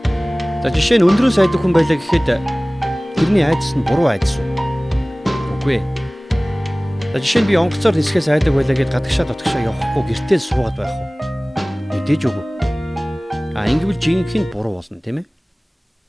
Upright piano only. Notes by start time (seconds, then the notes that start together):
1.07 D6
1.41 C6
1.74 A#5
2.09 A#5
2.46 G#5
2.82 G5
3.52 A#5
3.86 G5
4.58 A#5
5.26 C6
9.46 G5
9.81 G#5
10.52 G5
10.84 F5
11.20 D#5
11.56 G5
11.90 D#5
12.25 D#5
12.59 F5
12.96 G#5
13.30 G5
13.65 F5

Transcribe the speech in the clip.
За жишээ нь өндрөөс айдаг хүн байлаа гэхэд тэрний айдас нь буруу айдас уу? Үгүй ээ. За жишээ нь би онгоцоор нисгээс айдаг байлаа гэд гадагшаа дотгошоо явахгүй гэртээ суугаад байх уу? Мэдээж үгүй. А ингэвэл жинхэнэ буруу болно тийм ээ.